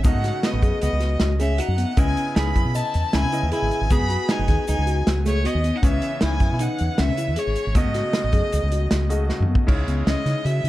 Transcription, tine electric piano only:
0, 0, Header, 1, 2, 480
1, 0, Start_track
1, 0, Key_signature, 4, "minor"
1, 0, Tempo, 385604
1, 59, Time_signature, 5, 2, 24, 8
1, 13306, End_track
2, 0, Start_track
2, 0, Title_t, "Tine electric piano"
2, 0, Program_c, 0, 4
2, 52, Note_on_c, 0, 59, 78
2, 223, Note_off_c, 0, 59, 0
2, 300, Note_on_c, 0, 66, 74
2, 636, Note_off_c, 0, 66, 0
2, 776, Note_on_c, 0, 68, 73
2, 1114, Note_off_c, 0, 68, 0
2, 1247, Note_on_c, 0, 66, 68
2, 1420, Note_off_c, 0, 66, 0
2, 1491, Note_on_c, 0, 66, 79
2, 1663, Note_off_c, 0, 66, 0
2, 1735, Note_on_c, 0, 68, 67
2, 1905, Note_off_c, 0, 68, 0
2, 1979, Note_on_c, 0, 66, 75
2, 2148, Note_off_c, 0, 66, 0
2, 2218, Note_on_c, 0, 59, 74
2, 2387, Note_off_c, 0, 59, 0
2, 2458, Note_on_c, 0, 61, 82
2, 2796, Note_off_c, 0, 61, 0
2, 2940, Note_on_c, 0, 63, 68
2, 3109, Note_off_c, 0, 63, 0
2, 3180, Note_on_c, 0, 64, 73
2, 3349, Note_off_c, 0, 64, 0
2, 3421, Note_on_c, 0, 75, 76
2, 3758, Note_off_c, 0, 75, 0
2, 3900, Note_on_c, 0, 61, 77
2, 4069, Note_off_c, 0, 61, 0
2, 4138, Note_on_c, 0, 64, 71
2, 4308, Note_off_c, 0, 64, 0
2, 4379, Note_on_c, 0, 68, 77
2, 4716, Note_off_c, 0, 68, 0
2, 4862, Note_on_c, 0, 59, 84
2, 5030, Note_off_c, 0, 59, 0
2, 5104, Note_on_c, 0, 66, 75
2, 5440, Note_off_c, 0, 66, 0
2, 5579, Note_on_c, 0, 68, 75
2, 5916, Note_off_c, 0, 68, 0
2, 6059, Note_on_c, 0, 66, 78
2, 6228, Note_off_c, 0, 66, 0
2, 6300, Note_on_c, 0, 66, 81
2, 6469, Note_off_c, 0, 66, 0
2, 6541, Note_on_c, 0, 68, 75
2, 6709, Note_off_c, 0, 68, 0
2, 6774, Note_on_c, 0, 66, 77
2, 6945, Note_off_c, 0, 66, 0
2, 7024, Note_on_c, 0, 59, 71
2, 7191, Note_off_c, 0, 59, 0
2, 7247, Note_on_c, 0, 61, 86
2, 7589, Note_off_c, 0, 61, 0
2, 7730, Note_on_c, 0, 63, 75
2, 7902, Note_off_c, 0, 63, 0
2, 7975, Note_on_c, 0, 64, 73
2, 8145, Note_off_c, 0, 64, 0
2, 8216, Note_on_c, 0, 63, 73
2, 8554, Note_off_c, 0, 63, 0
2, 8691, Note_on_c, 0, 61, 81
2, 8862, Note_off_c, 0, 61, 0
2, 8937, Note_on_c, 0, 64, 78
2, 9106, Note_off_c, 0, 64, 0
2, 9177, Note_on_c, 0, 68, 80
2, 9514, Note_off_c, 0, 68, 0
2, 9656, Note_on_c, 0, 59, 78
2, 9825, Note_off_c, 0, 59, 0
2, 9894, Note_on_c, 0, 66, 77
2, 10232, Note_off_c, 0, 66, 0
2, 10375, Note_on_c, 0, 68, 76
2, 10713, Note_off_c, 0, 68, 0
2, 10858, Note_on_c, 0, 66, 69
2, 11026, Note_off_c, 0, 66, 0
2, 11089, Note_on_c, 0, 66, 73
2, 11260, Note_off_c, 0, 66, 0
2, 11332, Note_on_c, 0, 68, 67
2, 11502, Note_off_c, 0, 68, 0
2, 11570, Note_on_c, 0, 66, 75
2, 11741, Note_off_c, 0, 66, 0
2, 11812, Note_on_c, 0, 59, 69
2, 11982, Note_off_c, 0, 59, 0
2, 12049, Note_on_c, 0, 63, 81
2, 12220, Note_off_c, 0, 63, 0
2, 12291, Note_on_c, 0, 59, 70
2, 12461, Note_off_c, 0, 59, 0
2, 12537, Note_on_c, 0, 61, 74
2, 12706, Note_off_c, 0, 61, 0
2, 12778, Note_on_c, 0, 63, 76
2, 12946, Note_off_c, 0, 63, 0
2, 13016, Note_on_c, 0, 66, 71
2, 13185, Note_off_c, 0, 66, 0
2, 13260, Note_on_c, 0, 64, 65
2, 13306, Note_off_c, 0, 64, 0
2, 13306, End_track
0, 0, End_of_file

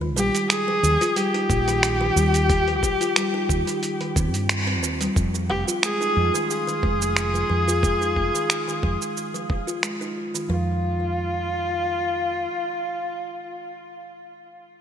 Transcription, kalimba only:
0, 0, Header, 1, 2, 480
1, 0, Start_track
1, 0, Key_signature, -4, "minor"
1, 0, Tempo, 666667
1, 1798, Time_signature, 4, 2, 24, 8
1, 10662, End_track
2, 0, Start_track
2, 0, Title_t, "Kalimba"
2, 0, Program_c, 0, 108
2, 10, Note_on_c, 0, 51, 73
2, 108, Note_off_c, 0, 51, 0
2, 119, Note_on_c, 0, 55, 78
2, 241, Note_off_c, 0, 55, 0
2, 490, Note_on_c, 0, 53, 78
2, 552, Note_off_c, 0, 53, 0
2, 600, Note_on_c, 0, 53, 76
2, 673, Note_off_c, 0, 53, 0
2, 727, Note_on_c, 0, 65, 76
2, 827, Note_off_c, 0, 65, 0
2, 837, Note_on_c, 0, 55, 77
2, 911, Note_off_c, 0, 55, 0
2, 968, Note_on_c, 0, 63, 75
2, 1073, Note_off_c, 0, 63, 0
2, 1208, Note_on_c, 0, 51, 77
2, 1313, Note_off_c, 0, 51, 0
2, 1445, Note_on_c, 0, 51, 78
2, 1546, Note_off_c, 0, 51, 0
2, 1559, Note_on_c, 0, 55, 71
2, 1681, Note_off_c, 0, 55, 0
2, 1927, Note_on_c, 0, 53, 70
2, 1990, Note_off_c, 0, 53, 0
2, 2037, Note_on_c, 0, 53, 72
2, 2111, Note_off_c, 0, 53, 0
2, 2165, Note_on_c, 0, 65, 74
2, 2266, Note_off_c, 0, 65, 0
2, 2276, Note_on_c, 0, 55, 79
2, 2351, Note_off_c, 0, 55, 0
2, 2405, Note_on_c, 0, 63, 76
2, 2512, Note_off_c, 0, 63, 0
2, 2644, Note_on_c, 0, 51, 75
2, 2751, Note_off_c, 0, 51, 0
2, 2885, Note_on_c, 0, 51, 74
2, 2986, Note_off_c, 0, 51, 0
2, 2995, Note_on_c, 0, 60, 74
2, 3119, Note_off_c, 0, 60, 0
2, 3363, Note_on_c, 0, 60, 77
2, 3465, Note_off_c, 0, 60, 0
2, 3475, Note_on_c, 0, 60, 71
2, 3592, Note_off_c, 0, 60, 0
2, 3606, Note_on_c, 0, 55, 80
2, 3707, Note_off_c, 0, 55, 0
2, 3847, Note_on_c, 0, 53, 71
2, 3910, Note_off_c, 0, 53, 0
2, 3957, Note_on_c, 0, 53, 78
2, 4031, Note_off_c, 0, 53, 0
2, 4088, Note_on_c, 0, 65, 66
2, 4188, Note_off_c, 0, 65, 0
2, 4197, Note_on_c, 0, 56, 78
2, 4271, Note_off_c, 0, 56, 0
2, 4325, Note_on_c, 0, 63, 76
2, 4431, Note_off_c, 0, 63, 0
2, 4565, Note_on_c, 0, 51, 72
2, 4672, Note_off_c, 0, 51, 0
2, 4805, Note_on_c, 0, 51, 74
2, 4906, Note_off_c, 0, 51, 0
2, 4918, Note_on_c, 0, 56, 79
2, 5040, Note_off_c, 0, 56, 0
2, 5286, Note_on_c, 0, 53, 68
2, 5350, Note_off_c, 0, 53, 0
2, 5397, Note_on_c, 0, 53, 70
2, 5471, Note_off_c, 0, 53, 0
2, 5528, Note_on_c, 0, 65, 69
2, 5627, Note_off_c, 0, 65, 0
2, 5637, Note_on_c, 0, 56, 75
2, 5711, Note_off_c, 0, 56, 0
2, 5767, Note_on_c, 0, 63, 65
2, 5872, Note_off_c, 0, 63, 0
2, 6007, Note_on_c, 0, 51, 68
2, 6113, Note_off_c, 0, 51, 0
2, 6247, Note_on_c, 0, 51, 72
2, 6347, Note_off_c, 0, 51, 0
2, 6359, Note_on_c, 0, 56, 66
2, 6481, Note_off_c, 0, 56, 0
2, 6727, Note_on_c, 0, 53, 71
2, 6790, Note_off_c, 0, 53, 0
2, 6836, Note_on_c, 0, 53, 67
2, 6911, Note_off_c, 0, 53, 0
2, 6964, Note_on_c, 0, 65, 68
2, 7066, Note_off_c, 0, 65, 0
2, 7077, Note_on_c, 0, 56, 72
2, 7151, Note_off_c, 0, 56, 0
2, 7208, Note_on_c, 0, 63, 69
2, 7313, Note_off_c, 0, 63, 0
2, 7446, Note_on_c, 0, 51, 67
2, 7552, Note_off_c, 0, 51, 0
2, 7558, Note_on_c, 0, 53, 77
2, 7781, Note_off_c, 0, 53, 0
2, 10662, End_track
0, 0, End_of_file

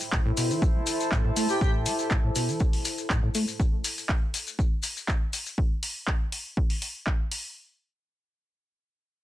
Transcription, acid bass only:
0, 0, Header, 1, 2, 480
1, 0, Start_track
1, 0, Key_signature, 0, "minor"
1, 0, Tempo, 495868
1, 1560, Time_signature, 4, 2, 24, 8
1, 8935, End_track
2, 0, Start_track
2, 0, Title_t, "Acid bass"
2, 0, Program_c, 0, 38
2, 121, Note_on_c, 0, 45, 82
2, 190, Note_off_c, 0, 45, 0
2, 246, Note_on_c, 0, 45, 103
2, 309, Note_off_c, 0, 45, 0
2, 361, Note_on_c, 0, 47, 76
2, 486, Note_on_c, 0, 52, 78
2, 501, Note_off_c, 0, 47, 0
2, 726, Note_on_c, 0, 57, 76
2, 741, Note_off_c, 0, 52, 0
2, 789, Note_off_c, 0, 57, 0
2, 1081, Note_on_c, 0, 45, 101
2, 1184, Note_off_c, 0, 45, 0
2, 1206, Note_on_c, 0, 45, 104
2, 1269, Note_off_c, 0, 45, 0
2, 1321, Note_on_c, 0, 57, 100
2, 1424, Note_off_c, 0, 57, 0
2, 1560, Note_on_c, 0, 45, 80
2, 1800, Note_on_c, 0, 57, 75
2, 1814, Note_off_c, 0, 45, 0
2, 1869, Note_off_c, 0, 57, 0
2, 2041, Note_on_c, 0, 45, 82
2, 2109, Note_off_c, 0, 45, 0
2, 2165, Note_on_c, 0, 45, 103
2, 2229, Note_off_c, 0, 45, 0
2, 2280, Note_on_c, 0, 47, 75
2, 2405, Note_on_c, 0, 52, 78
2, 2420, Note_off_c, 0, 47, 0
2, 2646, Note_on_c, 0, 57, 73
2, 2660, Note_off_c, 0, 52, 0
2, 2709, Note_off_c, 0, 57, 0
2, 3001, Note_on_c, 0, 45, 97
2, 3104, Note_off_c, 0, 45, 0
2, 3126, Note_on_c, 0, 45, 101
2, 3189, Note_off_c, 0, 45, 0
2, 3240, Note_on_c, 0, 57, 100
2, 3344, Note_off_c, 0, 57, 0
2, 8935, End_track
0, 0, End_of_file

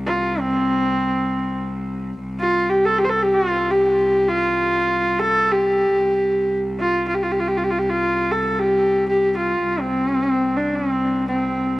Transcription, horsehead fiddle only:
0, 0, Header, 1, 2, 480
1, 0, Start_track
1, 0, Tempo, 500000
1, 11318, End_track
2, 0, Start_track
2, 0, Title_t, "Horsehead fiddle"
2, 0, Program_c, 0, 110
2, 61, Note_on_c, 0, 65, 78
2, 381, Note_on_c, 0, 60, 83
2, 395, Note_off_c, 0, 65, 0
2, 1581, Note_off_c, 0, 60, 0
2, 2309, Note_on_c, 0, 65, 86
2, 2584, Note_on_c, 0, 67, 73
2, 2598, Note_off_c, 0, 65, 0
2, 2738, Note_on_c, 0, 69, 82
2, 2752, Note_off_c, 0, 67, 0
2, 2865, Note_on_c, 0, 67, 83
2, 2879, Note_off_c, 0, 69, 0
2, 2920, Note_on_c, 0, 72, 59
2, 2934, Note_off_c, 0, 67, 0
2, 2972, Note_on_c, 0, 69, 77
2, 2986, Note_off_c, 0, 72, 0
2, 3098, Note_on_c, 0, 67, 73
2, 3113, Note_off_c, 0, 69, 0
2, 3211, Note_on_c, 0, 65, 90
2, 3225, Note_off_c, 0, 67, 0
2, 3558, Note_on_c, 0, 67, 80
2, 3572, Note_off_c, 0, 65, 0
2, 4118, Note_on_c, 0, 65, 91
2, 4132, Note_off_c, 0, 67, 0
2, 4987, Note_on_c, 0, 69, 96
2, 5001, Note_off_c, 0, 65, 0
2, 5299, Note_on_c, 0, 67, 88
2, 5314, Note_off_c, 0, 69, 0
2, 6312, Note_off_c, 0, 67, 0
2, 6527, Note_on_c, 0, 65, 80
2, 6786, Note_off_c, 0, 65, 0
2, 6797, Note_on_c, 0, 65, 71
2, 6861, Note_on_c, 0, 67, 66
2, 6875, Note_off_c, 0, 65, 0
2, 6942, Note_on_c, 0, 65, 70
2, 6956, Note_off_c, 0, 67, 0
2, 7028, Note_on_c, 0, 67, 63
2, 7042, Note_off_c, 0, 65, 0
2, 7098, Note_on_c, 0, 65, 67
2, 7112, Note_off_c, 0, 67, 0
2, 7178, Note_on_c, 0, 67, 67
2, 7193, Note_off_c, 0, 65, 0
2, 7270, Note_on_c, 0, 65, 63
2, 7285, Note_off_c, 0, 67, 0
2, 7335, Note_on_c, 0, 67, 66
2, 7350, Note_off_c, 0, 65, 0
2, 7401, Note_on_c, 0, 65, 63
2, 7415, Note_off_c, 0, 67, 0
2, 7477, Note_on_c, 0, 67, 65
2, 7491, Note_off_c, 0, 65, 0
2, 7580, Note_on_c, 0, 65, 77
2, 7594, Note_off_c, 0, 67, 0
2, 7982, Note_on_c, 0, 69, 67
2, 7996, Note_off_c, 0, 65, 0
2, 8250, Note_on_c, 0, 67, 76
2, 8264, Note_off_c, 0, 69, 0
2, 8716, Note_off_c, 0, 67, 0
2, 8726, Note_on_c, 0, 67, 73
2, 8962, Note_off_c, 0, 67, 0
2, 9000, Note_on_c, 0, 65, 70
2, 9410, Note_on_c, 0, 60, 81
2, 9424, Note_off_c, 0, 65, 0
2, 10143, Note_on_c, 0, 62, 69
2, 10158, Note_off_c, 0, 60, 0
2, 10324, Note_on_c, 0, 60, 74
2, 10338, Note_off_c, 0, 62, 0
2, 10814, Note_off_c, 0, 60, 0
2, 10826, Note_on_c, 0, 60, 65
2, 11318, Note_off_c, 0, 60, 0
2, 11318, End_track
0, 0, End_of_file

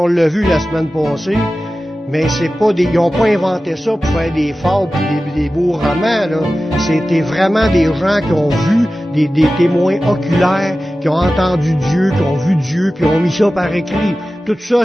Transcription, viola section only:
0, 0, Header, 1, 2, 480
1, 0, Start_track
1, 0, Tempo, 599401
1, 354, Time_signature, 6, 3, 24, 8
1, 11852, End_track
2, 0, Start_track
2, 0, Title_t, "Viola section"
2, 0, Program_c, 0, 48
2, 355, Note_on_c, 0, 64, 50
2, 577, Note_off_c, 0, 64, 0
2, 841, Note_on_c, 0, 64, 35
2, 905, Note_off_c, 0, 64, 0
2, 1075, Note_on_c, 0, 64, 42
2, 1297, Note_off_c, 0, 64, 0
2, 1792, Note_on_c, 0, 62, 51
2, 2015, Note_off_c, 0, 62, 0
2, 2283, Note_on_c, 0, 62, 32
2, 2347, Note_off_c, 0, 62, 0
2, 2515, Note_on_c, 0, 62, 43
2, 2736, Note_off_c, 0, 62, 0
2, 3231, Note_on_c, 0, 62, 51
2, 3454, Note_off_c, 0, 62, 0
2, 3713, Note_on_c, 0, 62, 39
2, 3777, Note_off_c, 0, 62, 0
2, 3945, Note_on_c, 0, 62, 49
2, 4170, Note_off_c, 0, 62, 0
2, 4660, Note_on_c, 0, 65, 65
2, 4888, Note_off_c, 0, 65, 0
2, 5139, Note_on_c, 0, 65, 45
2, 5203, Note_off_c, 0, 65, 0
2, 5382, Note_on_c, 0, 65, 55
2, 5608, Note_off_c, 0, 65, 0
2, 6097, Note_on_c, 0, 64, 57
2, 6326, Note_off_c, 0, 64, 0
2, 6580, Note_on_c, 0, 64, 47
2, 6644, Note_off_c, 0, 64, 0
2, 6829, Note_on_c, 0, 64, 54
2, 7052, Note_off_c, 0, 64, 0
2, 7547, Note_on_c, 0, 62, 57
2, 7771, Note_off_c, 0, 62, 0
2, 8027, Note_on_c, 0, 62, 43
2, 8091, Note_off_c, 0, 62, 0
2, 8267, Note_on_c, 0, 62, 55
2, 8491, Note_off_c, 0, 62, 0
2, 8984, Note_on_c, 0, 62, 52
2, 9209, Note_off_c, 0, 62, 0
2, 9470, Note_on_c, 0, 62, 39
2, 9534, Note_off_c, 0, 62, 0
2, 9706, Note_on_c, 0, 62, 43
2, 9930, Note_off_c, 0, 62, 0
2, 10427, Note_on_c, 0, 62, 45
2, 10651, Note_off_c, 0, 62, 0
2, 10907, Note_on_c, 0, 62, 29
2, 10971, Note_off_c, 0, 62, 0
2, 11155, Note_on_c, 0, 62, 40
2, 11376, Note_off_c, 0, 62, 0
2, 11852, End_track
0, 0, End_of_file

